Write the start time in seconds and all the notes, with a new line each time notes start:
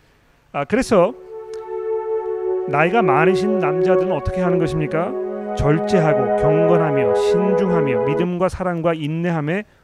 0.56 F#4
0.99 A4
1.96 C#5
3.84 G#3
4.23 G#4
4.66 B4
4.74 D#5
5.16 F#5
7.15 A3
7.48 E4
8.14 C#5